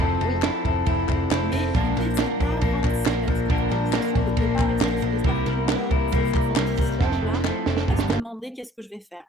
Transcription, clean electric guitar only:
0.00 1.97 F3 medium
0.00 0.64 A4 medium
0.21 1.08 C4 medium
0.43 0.86 E4 medium
0.65 1.79 A4 medium
0.87 1.30 E4 medium
1.09 1.51 C4 medium
1.31 1.75 E4 medium
1.52 1.79 C4 medium
1.74 3.48 A#2 medium
1.74 2.40 D4 medium
1.97 2.83 F3 medium
2.18 2.62 A#3 medium
2.40 2.51 C4 medium
2.51 3.49 D4 medium
2.62 3.05 A#3 medium
2.84 3.27 F3 medium
3.06 3.94 A#3 medium
3.28 3.71 F3 medium
3.49 5.25 A#2 medium
3.49 4.14 D4 medium
3.72 4.58 F3 medium
3.94 4.37 A#3 medium
4.15 5.25 D4 medium
4.38 4.81 A#3 medium
4.60 5.02 F3 medium
4.81 5.30 A#3 medium
5.04 5.30 F3 medium
5.26 7.01 C3 medium
5.26 5.90 E4 medium
5.47 6.34 G3 medium
5.70 6.12 A#3 medium
5.91 7.01 E4 medium
6.13 6.56 A#3 medium
6.35 6.78 G3 medium
6.57 7.05 A#3 medium
6.79 7.06 G3 medium
7.01 7.89 F2 medium
7.01 7.66 C4 medium
7.23 7.93 E3 medium
7.45 7.93 A3 medium
7.67 7.94 C4 medium
7.89 8.20 G2 medium
8.11 8.20 F3 medium

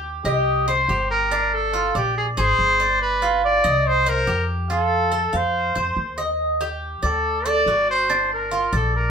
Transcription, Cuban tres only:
0.00 0.24 G4 medium
0.25 0.67 D#5 medium
0.68 0.89 C5 medium
0.89 1.30 G4 medium
1.31 1.73 D4 medium
1.73 1.94 F4 medium
1.95 2.36 D5 medium
2.37 2.79 G#4 medium
2.80 3.21 D5 medium
3.22 3.63 F4 medium
3.64 4.05 D#5 medium
4.06 4.27 C5 medium
4.27 4.69 G4 medium
4.70 5.11 F4 medium
5.12 5.33 A4 medium
5.33 5.75 F5 medium
5.75 6.17 C5 medium
6.18 6.59 D#5 medium
6.61 7.02 G4 medium
7.03 7.44 D5 medium
7.46 7.66 A4 medium
7.67 8.08 F#4 medium
8.10 8.51 D4 medium
8.51 8.72 F4 medium
8.73 9.10 D5 medium

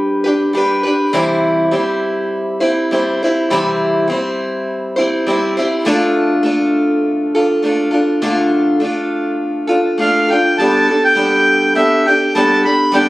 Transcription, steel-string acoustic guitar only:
0.00 0.53 G3 medium
0.00 0.24 D4 medium
0.00 0.25 G4 medium
0.00 0.23 B4 medium
0.24 0.53 D4 soft
0.24 0.54 G4 soft
0.24 0.53 B4 medium
0.53 0.83 G3 medium
0.53 0.84 D4 medium
0.53 0.84 G4 medium
0.57 0.82 B4 medium
0.83 1.13 D4 medium
0.83 1.14 G4 medium
0.83 1.13 B4 medium
1.13 1.72 C3 medium
1.13 1.73 E3 medium
1.13 1.70 G3 medium
1.13 1.71 C4 medium
1.13 1.72 E4 medium
1.13 1.73 C5 medium
1.71 2.61 G3 medium
1.71 2.61 C4 medium
1.71 2.60 E4 medium
1.71 2.59 C5 medium
2.60 2.90 G3 soft
2.60 2.91 C4 soft
2.60 2.91 E4 medium
2.60 2.90 C5 medium
2.91 3.21 G3 medium
2.91 3.21 C4 medium
2.91 3.21 E4 medium
2.91 3.22 C5 medium
3.23 3.50 G3 soft
3.23 3.51 C4 medium
3.23 3.51 E4 medium
3.23 3.51 C5 medium
3.50 4.09 C3 medium
3.50 4.10 E3 medium
3.50 4.06 G3 medium
3.50 4.08 C4 medium
3.50 4.09 E4 medium
3.50 4.10 C5 medium
4.08 4.97 G3 medium
4.08 4.98 C4 medium
4.08 4.97 E4 medium
4.12 4.95 C5 medium
4.96 5.25 G3 soft
4.96 5.27 C4 medium
4.96 5.28 E4 medium
4.96 5.27 C5 medium
5.27 5.57 G3 medium
5.27 5.57 C4 medium
5.27 5.57 E4 medium
5.27 5.56 C5 medium
5.57 5.85 G3 medium
5.57 5.86 C4 medium
5.57 5.87 E4 medium
5.57 5.87 C5 medium
5.85 8.21 D3 medium
5.85 6.42 A3 medium
5.85 6.44 D4 medium
5.85 6.45 F4 medium
5.85 6.45 A4 loud
6.43 7.62 A3 medium
6.43 7.38 D4 medium
6.43 7.35 F4 medium
6.43 7.34 A4 medium
7.35 7.63 D4 soft
7.35 7.63 F4 soft
7.35 7.64 A4 medium
7.63 7.93 A3 medium
7.63 7.93 D4 medium
7.63 7.91 F4 medium
7.63 7.90 A4 medium
7.91 8.21 D4 soft
7.91 8.22 F4 medium
7.91 8.22 A4 medium
8.22 8.81 D3 medium
8.22 8.79 A3 medium
8.22 8.80 D4 medium
8.22 8.81 F4 medium
8.22 8.82 A4 medium
8.80 9.69 A3 medium
8.80 9.69 D4 medium
8.80 9.68 F4 medium
8.84 9.66 A4 medium
9.67 9.98 D4 soft
9.67 9.99 F4 medium
9.67 9.98 A4 medium
9.98 10.28 A3 medium
9.98 10.29 D4 medium
9.98 10.29 F4 medium
9.98 10.27 A4 medium
10.28 10.59 F4 medium
10.28 10.58 A4 medium
10.32 10.59 D4 medium
10.58 10.88 G3 medium
10.58 10.88 B3 medium
10.58 10.89 D4 medium
10.58 10.89 G4 medium
10.58 10.86 A4 medium
10.87 11.16 D4 soft
10.87 11.16 G4 soft
10.87 11.17 A4 soft
11.15 11.82 G3 medium
11.15 11.74 B3 medium
11.15 11.75 D4 medium
11.15 11.77 G4 medium
11.15 11.77 A4 medium
11.75 12.05 B3 medium
11.75 12.05 D4 medium
11.75 12.06 G4 medium
11.75 12.04 A4 medium
12.06 12.35 D4 soft
12.06 12.36 G4 soft
12.06 12.35 A4 medium
12.35 12.64 G3 medium
12.35 12.65 B3 medium
12.35 12.65 D4 medium
12.35 12.64 G4 medium
12.35 12.62 A4 medium
12.63 12.93 D4 soft
12.63 12.93 G4 medium
12.63 12.93 A4 medium
12.92 13.09 G3 medium
12.92 13.09 B3 medium
12.92 13.09 D4 medium
12.92 13.09 G4 medium
12.92 13.09 A4 medium

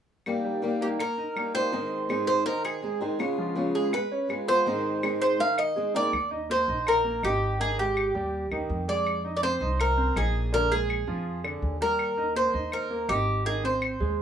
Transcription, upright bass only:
6.13 6.64 D#2 medium
6.68 7.19 A#1 medium
7.23 8.09 G#1 medium
8.15 8.49 D#2 medium
8.51 8.68 D#2 medium
8.70 9.55 F2 medium
9.61 10.12 C2 medium
10.16 11.02 A#1 medium
11.07 11.58 F2 medium
11.62 12.48 D#2 medium
12.54 13.05 D#2 medium
13.09 13.95 G#1 medium
14.00 14.21 D#2 medium

